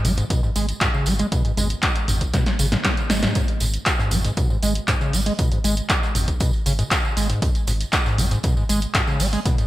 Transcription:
0.05 analog synth bass G#1, acid bass G#3, mid tom, open hi-hat, tambourine
0.17 acid bass G#2, closed hi-hat, tambourine
0.30 acid bass B2, kick, closed hi-hat, tambourine
0.43 acid bass G#2, tambourine
0.56 analog synth bass G#1, acid bass G#3, open hi-hat, tambourine
0.69 closed hi-hat, tambourine
0.81 acid bass G#2, kick, clap, closed hi-hat, tambourine
0.94 acid bass C#3, tambourine
1.06 analog synth bass G#1, acid bass G#3, open hi-hat, tambourine
1.19 acid bass G#3, closed hi-hat, tambourine
1.32 acid bass B2, kick, closed hi-hat, tambourine
1.45 acid bass G#2, closed hi-hat, tambourine
1.57 analog synth bass G#1, acid bass G#3, mid tom, open hi-hat, tambourine
1.70 closed hi-hat, tambourine
1.82 kick, clap, closed hi-hat, tambourine
1.95 closed hi-hat, tambourine
2.08 analog synth bass G#1, mid tom, open hi-hat, tambourine
2.21 kick, closed hi-hat, tambourine
2.34 acid bass B2, kick, snare, closed hi-hat, tambourine
2.46 snare, closed hi-hat, tambourine
2.59 analog synth bass G#1, acid bass C#3, open hi-hat, tambourine
2.72 acid bass G#2, snare, closed hi-hat, tambourine
2.84 kick, snare, clap, closed hi-hat, tambourine
2.97 closed hi-hat, tambourine
3.10 analog synth bass G#1, acid bass G#3, snare, open hi-hat, tambourine
3.22 acid bass G#2, snare, closed hi-hat, tambourine
3.35 acid bass G#2, kick, closed hi-hat, tambourine
3.48 closed hi-hat, tambourine
3.60 analog synth bass G#1, acid bass G#2, closed hi-hat, open hi-hat, tambourine
3.74 closed hi-hat, tambourine
3.85 kick, snare, clap, closed hi-hat, tambourine
3.99 acid bass G#2, snare, tambourine
4.11 analog synth bass G#1, acid bass G#3, closed hi-hat, mid tom, open hi-hat, tambourine
4.24 acid bass G#2, snare, closed hi-hat, tambourine
4.37 acid bass B2, kick, closed hi-hat, tambourine
4.50 acid bass G#2, tambourine
4.63 analog synth bass G#1, acid bass G#3, closed hi-hat, open hi-hat, tambourine
4.75 closed hi-hat, tambourine
4.88 acid bass G#2, kick, snare, clap, closed hi-hat, tambourine
5.00 acid bass C#3, snare, tambourine
5.13 analog synth bass G#1, acid bass G#3, open hi-hat, tambourine
5.26 acid bass G#3, snare, closed hi-hat, tambourine
5.39 acid bass B2, kick, closed hi-hat, tambourine
5.51 acid bass G#2, closed hi-hat, tambourine
5.64 analog synth bass G#1, acid bass G#3, closed hi-hat, open hi-hat, tambourine
5.77 closed hi-hat, tambourine
5.89 kick, snare, clap, closed hi-hat, tambourine
6.03 snare, tambourine
6.15 analog synth bass G#1, closed hi-hat, mid tom, open hi-hat, tambourine
6.28 kick, closed hi-hat, tambourine
6.40 acid bass B2, kick, closed hi-hat, tambourine
6.53 closed hi-hat, tambourine
6.66 analog synth bass G#1, acid bass C#3, closed hi-hat, open hi-hat, tambourine
6.79 acid bass G#2, closed hi-hat, tambourine
6.91 kick, snare, clap, closed hi-hat, tambourine
7.05 tambourine
7.17 analog synth bass G#1, acid bass G#3, closed hi-hat, open hi-hat, tambourine
7.29 acid bass G#2, snare, closed hi-hat, tambourine
7.42 acid bass G#2, kick, closed hi-hat, tambourine
7.55 closed hi-hat, tambourine
7.67 analog synth bass G#1, acid bass G#2, closed hi-hat, open hi-hat, tambourine
7.81 closed hi-hat, tambourine
7.92 kick, snare, clap, closed hi-hat, tambourine
8.06 acid bass G#2, snare, tambourine
8.18 analog synth bass G#1, acid bass G#3, closed hi-hat, mid tom, open hi-hat, tambourine
8.31 acid bass G#2, snare, closed hi-hat, tambourine
8.43 acid bass B2, kick, closed hi-hat, tambourine
8.57 acid bass G#2, tambourine
8.69 analog synth bass G#1, acid bass G#3, closed hi-hat, open hi-hat, tambourine
8.82 closed hi-hat, tambourine
8.94 acid bass G#2, kick, snare, clap, closed hi-hat, tambourine
9.07 acid bass C#3, snare, tambourine
9.20 analog synth bass G#1, acid bass G#3, open hi-hat, tambourine
9.33 acid bass G#3, snare, closed hi-hat, tambourine
9.45 acid bass B2, kick, closed hi-hat, tambourine
9.58 acid bass G#2, closed hi-hat, tambourine

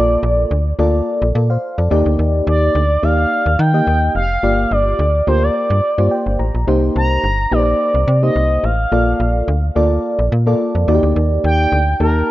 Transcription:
Already playing: fm bass A#1, fm electric piano A#3 F4 A4 D5, analog synth lead D5
0.23 fm bass A#1
0.51 fm bass D2
0.79 fm bass D2, fm electric piano A#3 F4 A4 D5
1.22 fm bass A#1
1.35 fm bass A#2, fm electric piano A4 D5
1.50 fm electric piano C5 F5
1.78 fm bass F2, fm electric piano A4 D5
1.90 fm bass D#2, fm electric piano A#3 D#4 G4 D5
2.06 fm bass D2
2.19 fm bass D#2
2.47 fm bass D#2, analog synth lead D5
2.75 fm bass D2
3.03 fm bass D#2, fm electric piano A#3 D#4 G4 D5, analog synth lead F5
3.46 fm bass D#2
3.59 fm bass D#3, analog synth lead G5
3.73 fm electric piano A#3 D#4 G4 D#5
3.87 fm bass D#2
4.15 fm bass F1, analog synth lead F5
4.43 fm bass G1, fm electric piano A#3 F4 G4 D5
4.71 fm bass G1, analog synth lead D5
4.99 fm bass D2
5.27 fm bass D2, fm electric piano A#3 F4 G4 A#4, analog synth lead C5
5.43 analog synth lead D5
5.70 fm bass G2
5.98 fm bass G2, fm electric piano A#3 F4 G4 C5
6.11 fm electric piano G5
6.26 fm bass G1
6.39 fm bass A1, fm electric piano A#5
6.55 fm bass A#1
6.67 fm bass C2, fm electric piano A#3 D#4 G4 C5
6.96 fm bass C2, analog synth lead A#5
7.24 fm bass G1
7.51 fm bass A#1, fm electric piano A#3 D#4 G4 B4, analog synth lead D5
7.59 fm electric piano C5
7.95 fm bass C2
8.08 fm bass C3
8.22 fm electric piano A#3 D#4 G4 C5, analog synth lead D#5
8.36 fm bass C2
8.64 fm bass A1, analog synth lead F5
8.92 fm bass A#1, fm electric piano A#3 F4 A4 D5
9.20 fm bass A#1
9.48 fm bass D2
9.75 fm bass D2, fm electric piano A#3 F4 A4 D5
10.19 fm bass A#1
10.32 fm bass A#2
10.46 fm electric piano A#3 F4 A4 D5
10.75 fm bass F2
10.88 fm bass D#2, fm electric piano A#3 D#4 F#4 D5
10.95 fm electric piano G4
11.03 fm bass D2
11.16 fm bass D#2
11.44 fm bass D#2, analog synth lead G5
11.72 fm bass D2
12.00 fm bass D#2, fm electric piano A#3 D#4 G4 A5, analog synth lead A#4

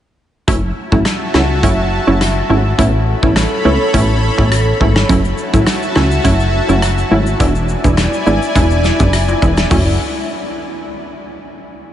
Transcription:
0.48 analog synth bass F#1, synth stab F#3 A3 C#4 E4, analog synth pad F#4 E5 A5, kick, closed hi-hat
0.92 analog synth bass A1, synth stab F#3 A3 C#4 E4, kick
1.05 cross-stick, snare, closed hi-hat
1.34 analog synth bass C#2, synth stab F#3 A3 C#4 E4, cross-stick, snare
1.63 analog synth bass F#1, synth stab F#3 A3 C#4 E4, kick, closed hi-hat
2.07 analog synth bass F#1, synth stab F#3 A3 C#4 E4
2.21 cross-stick, snare, closed hi-hat
2.49 analog synth bass G#1, synth stab F#3 A3 C#4 E4
2.78 analog synth bass A1, synth stab A3 B3 C#4 E4, analog synth pad A4 C#5 B5, kick, closed hi-hat
3.22 analog synth bass A1, synth stab A3 B3 C#4 E4, kick
3.36 cross-stick, snare, closed hi-hat
3.65 analog synth bass C#2, synth stab A3 B3 C#4 E4
3.94 analog synth bass A1, synth stab A3 B3 C#4 E4, kick, closed hi-hat
4.38 analog synth bass A1, synth stab A3 B3 C#4 E4, kick
4.52 cross-stick, closed hi-hat
4.80 analog synth bass G#1, synth stab A3 B3 C#4 E4, kick
4.96 cross-stick, snare
5.09 analog synth bass F#1, synth stab F#3 A3 C#4 E4, analog synth pad F#4 E5 A5, kick, closed hi-hat, shaker
5.25 shaker
5.38 shaker
5.53 analog synth bass A1, synth stab F#3 A3 C#4 E4, kick, shaker
5.67 cross-stick, snare, closed hi-hat, shaker
5.83 shaker
5.96 analog synth bass C#2, synth stab F#3 A3 C#4 E4, cross-stick, snare
6.12 shaker
6.24 analog synth bass F#1, synth stab F#3 A3 C#4 E4, kick, closed hi-hat, shaker
6.40 shaker
6.68 analog synth bass F#1, synth stab F#3 A3 C#4 E4, shaker
6.82 cross-stick, closed hi-hat, shaker
6.98 shaker
7.11 analog synth bass G#1, synth stab F#3 A3 C#4 E4
7.27 shaker
7.40 analog synth bass E1, synth stab G#3 B3 D4 E4, analog synth pad E4 D5 G#5, kick, closed hi-hat, shaker
7.55 shaker
7.69 shaker
7.84 analog synth bass E1, synth stab G#3 B3 D4 E4, kick, shaker
7.97 cross-stick, snare, closed hi-hat, shaker
8.13 shaker
8.26 analog synth bass G#1, synth stab G#3 B3 D4 E4, shaker
8.42 shaker
8.55 analog synth bass E1, synth stab G#3 B3 D4 E4, kick, closed hi-hat, shaker
8.71 shaker
8.84 snare, shaker
9.00 analog synth bass F#1, synth stab G#3 B3 D4 E4, kick, shaker
9.13 cross-stick, closed hi-hat, shaker
9.28 high timbale, shaker
9.42 analog synth bass E1, synth stab G#3 B3 D4 E4, kick, shaker
9.57 cross-stick, snare, shaker
9.71 analog synth bass F#1, synth stab F#3 A3 C#4 E4, kick, floor tom, open hi-hat, shaker

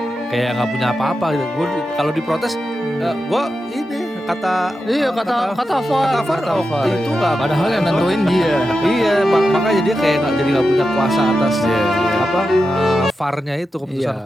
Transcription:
Already playing: viola A#3, violin D4 G#5, cello A#4
0.17 violin D4 G#5, cello D5
0.45 viola A3, violin C#4 A5, cello E5
0.73 violin C#4 A5
0.88 cello D5
1.01 violin C#4 A5, cello C#5
1.29 viola D4, violin F4 A5, cello C5
1.57 violin F4 A5, cello A#4
1.86 violin F4 A5, cello D5
2.15 viola A#3, violin D4 G5, cello C5
2.45 cello A#4
2.74 cello A4
3.02 violin D4 G5, cello G4
3.32 cello F4
3.62 cello G4
3.92 viola A3, violin D4 F5, cello A4
4.80 viola A3, violin C#4 E5
5.61 viola A#4
5.68 cello D3, viola A4, violin F5
6.12 viola G4
6.26 viola F4
6.54 cello A#2, viola E4, violin G5 A#5
6.83 viola D4
7.13 viola F4
7.40 cello C#2, viola E4, violin G5 A5
7.69 viola D4
7.97 viola C#4
8.27 viola E4, violin G5 A5
9.11 cello D2, viola G4, violin F5 A5
9.54 viola F4
9.68 viola E4
9.95 cello E2, viola D4, violin C#5 G5
10.24 viola C#4
10.52 viola F#4
10.79 cello D2, viola F4, violin D5 A5
11.08 viola E4
11.36 viola D4
11.64 cello E2, viola F4, violin D5 A5
12.48 cello F#2, viola F#4, violin D5 A5
12.77 viola A4
13.05 viola C#5

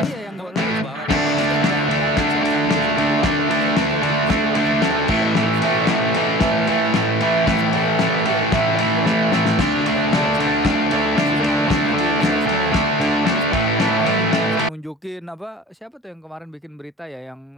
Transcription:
0.03 snare, crash
0.56 distorted electric guitar A2 E3 A3, snare, crash
1.08 distorted electric guitar D3 A3 D4, kick, snare, crash
1.38 distorted electric guitar D3 A3 D4, ride
1.63 distorted electric guitar D3 A3 D4, snare, ride
1.89 distorted electric guitar D3 A3 D4, ride
2.17 distorted electric guitar D3 A3 D4, kick, snare, ride
2.42 distorted electric guitar D3 A3 D4, ride
2.69 distorted electric guitar D3 A3 D4, snare, ride
2.97 distorted electric guitar D3 A3 D4, ride
3.23 distorted electric guitar D3 A3 D4, kick, snare, ride
3.49 distorted electric guitar D3 A3 D4, ride
3.76 distorted electric guitar D3 A3 D4, snare, ride
4.02 distorted electric guitar D3 A3 D4, ride
4.29 distorted electric guitar D3 A3 D4, kick, snare, ride
4.55 distorted electric guitar D3 A3 D4, ride
4.82 distorted electric guitar D3 A3 D4, snare, ride
5.08 distorted electric guitar A2 E3 A3, kick, crash
5.35 distorted electric guitar A2 E3 A3, snare
5.62 distorted electric guitar A2 E3 A3, ride
5.87 distorted electric guitar A2 E3 A3, snare, ride
6.14 distorted electric guitar A2 E3 A3, ride
6.40 distorted electric guitar A2 E3 A3, kick, snare, ride
6.67 distorted electric guitar A2 E3 A3, ride
6.94 distorted electric guitar A2 E3 A3, snare, ride
7.21 distorted electric guitar A2 E3 A3, ride
7.46 distorted electric guitar A2 E3 A3, kick, snare, ride
7.73 distorted electric guitar A2 E3 A3, ride
7.99 distorted electric guitar A2 E3 A3, snare, ride
8.25 distorted electric guitar A2 E3 A3, ride
8.52 distorted electric guitar A2 E3 A3, kick, snare, ride
8.78 distorted electric guitar A2 E3 A3, ride
9.06 distorted electric guitar A2 E3 A3, snare
9.32 distorted electric guitar A2 E3 A3, snare
9.46 snare
9.59 distorted electric guitar D3 A3 D4, kick, snare, crash
9.86 distorted electric guitar D3 A3 D4, ride
10.13 distorted electric guitar D3 A3 D4, snare, ride
10.38 distorted electric guitar D3 A3 D4, ride
10.64 distorted electric guitar D3 A3 D4, kick, snare, ride
10.91 distorted electric guitar D3 A3 D4, ride
11.16 distorted electric guitar D3 A3 D4, snare, ride
11.41 distorted electric guitar D3 A3 D4, ride
11.68 distorted electric guitar D3 A3 D4, kick, snare, ride
11.93 distorted electric guitar D3 A3 D4
11.98 ride
12.20 distorted electric guitar D3 A3 D4, snare, ride
12.46 distorted electric guitar D3 A3 D4, ride
12.72 distorted electric guitar D3 A3 D4, kick, snare, ride
13.00 distorted electric guitar D3 A3 D4, ride
13.25 distorted electric guitar D3 A3 D4, snare, ride
13.52 distorted electric guitar A2 E3 A3, kick, ride
13.80 distorted electric guitar A2 E3 A3, snare, ride
14.05 distorted electric guitar A2 E3 A3, ride
14.32 distorted electric guitar A2 E3 A3, snare, ride
14.58 distorted electric guitar A2 E3 A3, ride

